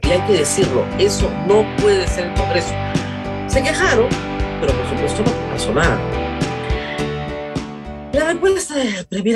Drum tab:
HH |x---x---x---x---|x---x---x---x---|x---x---x---x---|x---x---x-------|
SD |----o-------o---|----o-------o---|----o-------o---|----o-------oo--|
T2 |----------------|----------------|----------------|--------------o-|
FT |----------------|----------------|----------------|---------------o|
BD |o-------o-----o-|o-------o-----o-|o-------o-----o-|--------o-------|